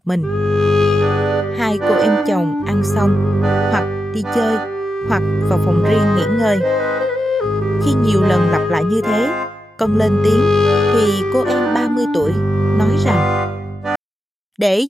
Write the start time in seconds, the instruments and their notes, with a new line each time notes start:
0.20 double bass G1, clarinet G#4
0.99 accordion G3 B3 D4
1.33 clarinet G#4
1.41 clarinet G4
1.76 accordion G3 B3, clarinet G4
1.81 accordion D4, clarinet F4
2.02 clarinet D#4
2.22 clarinet D4
2.61 double bass G1, clarinet G4
2.71 clarinet G#4
2.81 clarinet G4
2.90 clarinet G#4
2.99 clarinet G4
3.08 clarinet G#4
3.16 clarinet G4
3.24 clarinet G#4
3.33 clarinet G4
3.41 accordion G3 B3 D4, clarinet G#4
3.49 clarinet G4
3.59 clarinet G#4
3.67 clarinet G4
4.23 accordion G3 B3 D4
4.62 clarinet G4
5.03 double bass G#1
5.42 clarinet G#4
5.82 accordion G#3 C4 D#4
6.16 clarinet B4 C5
6.60 accordion G#3 C4 D#4, clarinet C5
6.79 clarinet B4
7.00 clarinet C5
7.09 clarinet B4
7.15 clarinet C5
7.40 double bass G#1, clarinet G#4
7.61 clarinet G4
7.81 clarinet G#4
8.20 accordion G#3 C4 D#4
9.02 accordion G#3 C4 F4
9.83 double bass G1, clarinet G#4
10.64 accordion D3 B3 D4
11.06 clarinet G4
11.44 accordion G3 B3 D4, clarinet F4
11.66 clarinet D#4
11.87 clarinet D4
12.23 double bass G1, clarinet G4
13.04 accordion G3 B3 F4
13.84 accordion G3 B3 D4